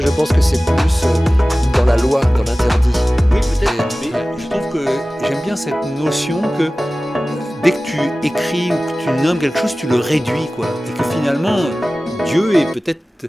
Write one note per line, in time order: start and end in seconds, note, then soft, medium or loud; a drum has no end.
0.00 0.15 E2 loud
0.00 4.13 B4 medium
0.00 4.13 G#5 medium
0.06 open hi-hat loud
0.06 tambourine medium
0.06 shaker medium
0.19 closed hi-hat medium
0.19 tambourine soft
0.19 high conga medium
0.19 shaker soft
0.30 0.63 E2 loud
0.30 0.46 E3 medium
0.30 0.46 D#4 medium
0.30 0.46 E4 medium
0.30 0.46 G#4 medium
0.30 0.46 B4 medium
0.30 kick loud
0.30 closed hi-hat medium
0.30 tambourine soft
0.30 shaker soft
0.43 shaker soft
0.54 open hi-hat medium
0.54 tambourine medium
0.54 high conga medium
0.54 shaker medium
0.67 0.98 E2 medium
0.67 0.81 E3 medium
0.67 0.81 D#4 medium
0.67 0.81 E4 medium
0.67 0.81 G#4 medium
0.67 0.81 B4 medium
0.67 closed hi-hat medium
0.67 tambourine soft
0.67 shaker soft
0.78 kick loud
0.78 clap loud
0.78 closed hi-hat medium
0.78 shaker soft
0.91 shaker soft
1.02 1.35 E2 medium
1.02 1.36 E3 medium
1.02 1.36 D#4 medium
1.02 1.36 E4 medium
1.02 1.36 G#4 medium
1.02 1.36 B4 medium
1.02 open hi-hat loud
1.02 tambourine medium
1.02 shaker medium
1.15 closed hi-hat medium
1.15 tambourine soft
1.15 shaker soft
1.26 kick loud
1.26 closed hi-hat medium
1.26 tambourine soft
1.26 shaker soft
1.39 1.70 B1 loud
1.39 1.53 E3 loud
1.39 1.53 D#4 medium
1.39 1.53 E4 medium
1.39 1.53 G#4 medium
1.39 1.53 B4 loud
1.39 cross-stick medium
1.39 shaker soft
1.50 clap medium
1.50 open hi-hat loud
1.50 tambourine medium
1.50 shaker medium
1.63 closed hi-hat medium
1.63 tambourine soft
1.63 high conga medium
1.63 shaker soft
1.74 2.07 B1 loud
1.74 kick loud
1.74 clap loud
1.74 closed hi-hat medium
1.74 tambourine soft
1.74 shaker soft
1.87 1.97 B2 medium
1.87 1.97 D#4 medium
1.87 1.97 E4 medium
1.87 1.97 G#4 medium
1.87 1.97 C#5 loud
1.87 cross-stick medium
1.87 shaker soft
1.98 open hi-hat medium
1.98 tambourine medium
1.98 high conga medium
1.98 shaker medium
2.11 closed hi-hat medium
2.11 tambourine soft
2.11 shaker soft
2.22 2.55 B1 loud
2.22 2.38 B2 medium
2.22 2.38 D#4 medium
2.22 2.38 F#4 medium
2.22 2.38 A4 medium
2.22 2.38 B4 medium
2.22 kick loud
2.22 closed hi-hat medium
2.22 shaker soft
2.35 cross-stick medium
2.35 shaker soft
2.46 open hi-hat loud
2.46 tambourine medium
2.46 high conga medium
2.46 shaker medium
2.59 2.90 B1 medium
2.59 2.73 B2 medium
2.59 2.73 D#4 medium
2.59 2.73 F#4 medium
2.59 2.73 A4 medium
2.59 2.73 B4 medium
2.59 cross-stick medium
2.59 closed hi-hat medium
2.59 tambourine soft
2.59 shaker soft
2.70 kick loud
2.70 clap loud
2.70 closed hi-hat medium
2.70 shaker soft
2.83 shaker soft
2.94 3.27 B1 medium
2.94 3.28 B2 medium
2.94 3.28 D#4 medium
2.94 3.28 F#4 medium
2.94 3.28 A4 medium
2.94 3.28 B4 medium
2.94 open hi-hat loud
2.94 tambourine loud
2.94 shaker medium
3.07 closed hi-hat medium
3.07 tambourine soft
3.07 shaker soft
3.18 kick loud
3.18 closed hi-hat medium
3.18 tambourine soft
3.18 shaker soft
3.31 3.66 F#1 loud
3.31 3.45 B2 loud
3.31 3.45 D#4 medium
3.31 3.45 F#4 medium
3.31 3.45 A4 medium
3.31 3.45 B4 loud
3.31 high conga medium
3.31 shaker soft
3.42 open hi-hat loud
3.42 tambourine medium
3.42 shaker medium
3.55 closed hi-hat medium
3.55 tambourine medium
3.55 shaker soft
3.66 clap loud
3.66 closed hi-hat medium
3.66 tambourine soft
3.66 shaker soft
3.79 3.93 B2 medium
3.79 3.93 D#4 medium
3.79 3.93 F#4 medium
3.79 3.93 A4 medium
3.79 3.93 C#5 loud
3.79 high conga medium
3.79 shaker soft
3.90 open hi-hat loud
3.90 tambourine medium
3.90 shaker medium
4.03 closed hi-hat medium
4.03 tambourine medium
4.03 high conga medium
4.03 shaker soft
4.14 4.30 E3 medium
4.14 4.30 E4 medium
4.14 6.60 E4 medium
4.14 4.30 G#4 medium
4.14 4.30 B4 medium
4.14 11.83 B4 medium
4.14 4.30 D#5 medium
4.14 11.83 G#5 medium
4.14 tambourine soft
4.14 shaker soft
4.38 open hi-hat medium
4.38 tambourine medium
4.38 high conga medium
4.50 4.65 E3 medium
4.50 4.65 E4 medium
4.50 4.65 G#4 medium
4.50 4.65 B4 medium
4.50 4.65 D#5 medium
4.50 tambourine soft
4.62 tambourine soft
4.75 shaker soft
4.86 5.20 E3 medium
4.86 5.20 E4 medium
4.86 5.20 G#4 medium
4.86 5.20 B4 medium
4.86 5.20 D#5 medium
4.86 tambourine medium
4.90 6.60 B4 medium
4.90 6.60 F#5 medium
4.99 tambourine soft
5.10 tambourine soft
5.23 5.37 E3 medium
5.23 5.37 E4 medium
5.23 5.37 G#4 medium
5.23 5.37 B4 medium
5.23 5.37 D#5 medium
5.34 tambourine medium
5.47 tambourine soft
5.47 high conga medium
5.58 tambourine soft
5.71 5.81 E4 medium
5.71 5.81 G#4 medium
5.71 5.81 B4 medium
5.71 5.81 E5 medium
5.82 7.74 D4 medium
5.82 open hi-hat medium
5.82 tambourine medium
5.82 high conga medium
5.96 tambourine soft
6.06 6.22 D3 medium
6.06 6.22 D4 medium
6.06 6.22 F#4 medium
6.06 6.22 A4 medium
6.06 6.22 C#5 medium
6.06 tambourine soft
6.21 7.74 A3 medium
6.30 open hi-hat medium
6.30 tambourine medium
6.30 high conga medium
6.43 6.57 D3 medium
6.43 6.57 D4 medium
6.43 6.57 F#4 medium
6.43 6.57 A4 medium
6.43 6.57 C#5 medium
6.43 tambourine soft
6.55 tambourine soft
6.70 8.52 E5 medium
6.78 7.12 D3 medium
6.78 7.12 D4 medium
6.78 7.12 F#4 medium
6.78 7.12 A4 medium
6.78 7.12 C#5 medium
6.78 tambourine medium
6.91 tambourine soft
7.03 tambourine soft
7.15 7.29 D3 medium
7.15 7.29 D4 medium
7.15 7.29 F#4 medium
7.15 7.29 A4 medium
7.15 7.29 C#5 loud
7.15 high conga medium
7.26 open hi-hat medium
7.26 tambourine medium
7.40 tambourine soft
7.50 tambourine soft
7.63 7.73 D4 medium
7.63 7.73 F#4 medium
7.63 7.73 A4 medium
7.63 7.73 D5 medium
7.63 high conga medium
7.74 9.66 E4 medium
7.74 open hi-hat medium
7.74 tambourine medium
7.87 tambourine soft
7.87 high conga medium
7.98 8.14 E3 medium
7.98 8.14 E4 medium
7.98 8.14 G#4 medium
7.98 8.14 B4 medium
7.98 8.14 D#5 medium
7.98 tambourine soft
8.17 10.53 B4 medium
8.22 open hi-hat loud
8.22 tambourine medium
8.22 high conga medium
8.35 8.49 E3 medium
8.35 8.49 E4 medium
8.35 8.49 G#4 medium
8.35 8.49 B4 medium
8.35 8.49 D#5 medium
8.35 tambourine soft
8.47 tambourine soft
8.61 10.53 F#5 medium
8.70 9.04 E3 medium
8.70 9.04 E4 medium
8.70 9.04 G#4 medium
8.70 9.04 B4 medium
8.70 9.04 D#5 medium
8.70 open hi-hat loud
8.70 tambourine medium
8.83 tambourine soft
8.94 tambourine soft
9.07 9.21 E3 medium
9.07 9.21 E4 medium
9.07 9.21 G#4 medium
9.07 9.21 B4 medium
9.07 9.21 D#5 loud
9.18 open hi-hat loud
9.18 tambourine medium
9.31 tambourine soft
9.31 high conga medium
9.43 tambourine soft
9.55 9.65 E4 medium
9.55 9.65 G#4 medium
9.55 9.65 B4 medium
9.55 9.65 E5 medium
9.66 12.50 B3 medium
9.66 open hi-hat loud
9.66 tambourine medium
9.66 high conga medium
9.79 tambourine medium
9.84 12.41 C#5 medium
9.89 10.06 B2 medium
9.89 10.06 D#4 medium
9.89 10.06 F#4 medium
9.89 10.06 A4 medium
9.89 10.06 B4 medium
9.89 tambourine soft
10.14 open hi-hat loud
10.14 tambourine medium
10.14 high conga medium
10.14 shaker medium
10.27 10.41 B2 medium
10.27 10.41 D#4 medium
10.27 10.41 F#4 medium
10.27 12.48 F#4 medium
10.27 10.41 A4 medium
10.27 10.41 B4 medium
10.27 tambourine soft
10.39 tambourine soft
10.62 10.96 B2 medium
10.62 10.96 D#4 medium
10.62 10.96 F#4 medium
10.62 10.96 A4 medium
10.62 10.96 B4 medium
10.62 open hi-hat loud
10.62 tambourine medium
10.76 tambourine soft
10.86 tambourine soft
10.99 11.08 B2 medium
10.99 11.08 D#4 medium
10.99 11.08 F#4 medium
10.99 11.08 A4 medium
10.99 11.08 B4 medium
10.99 open hi-hat medium
10.99 high conga medium
11.10 11.26 B2 medium
11.10 11.26 D#4 medium
11.10 11.26 F#4 medium
11.10 11.26 A4 medium
11.10 11.26 C#5 medium
11.10 open hi-hat medium
11.10 tambourine medium
11.24 tambourine soft
11.34 tambourine soft
11.47 11.80 B2 medium
11.47 11.80 D#4 medium
11.47 11.80 F#4 medium
11.47 11.80 A4 medium
11.47 11.80 C#5 medium
11.47 high conga medium
11.58 open hi-hat loud
11.58 tambourine medium
11.71 tambourine soft
11.71 high conga medium
11.82 11.98 E3 medium
11.82 12.74 E4 medium
11.82 11.98 E4 medium
11.82 11.98 G#4 medium
11.82 11.98 B4 medium
11.82 12.74 C#5 medium
11.82 11.98 D#5 medium
11.82 12.74 C#6 medium
11.82 tambourine soft
12.06 open hi-hat medium
12.06 tambourine medium
12.06 high conga medium
12.06 shaker medium
12.19 12.33 E3 medium
12.19 12.33 E4 medium
12.19 12.33 G#4 medium
12.19 12.33 B4 medium
12.19 12.33 D#5 medium
12.19 tambourine soft
12.30 tambourine soft
12.54 12.74 E3 medium
12.54 12.74 E4 medium
12.54 12.74 G#4 medium
12.54 12.74 B4 medium
12.54 12.74 D#5 medium
12.54 open hi-hat medium
12.54 tambourine medium
12.54 shaker medium
12.67 tambourine soft